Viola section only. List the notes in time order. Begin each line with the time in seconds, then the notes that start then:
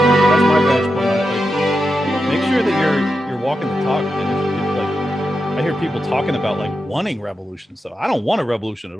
Already playing: G3 B3
0.94 G3
1.49 D3
2.05 E3
2.35 F#3
2.64 E3 G3
3.29 D3 G3